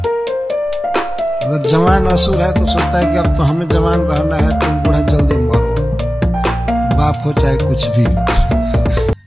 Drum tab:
HH |x-x-x-x-x-x-x-o-|x-x-x-x-x-x-x-x-|x-x-x-xxx-x-x---|x-x-x-x-x-x-x-x-|
CP |--------x-------|--------x-------|--------x-------|--------x-------|
SD |--------o-------|--------o-------|--------o-----r-|--------o-------|
BD |----------------|o-----o-----o---|o-----o---o-oo--|o-----o-----o---|

HH |x-x-x-x-x-x-x-o-|
CP |--------x-------|
SD |--------o-----r-|
BD |o-----o---o-oo-o|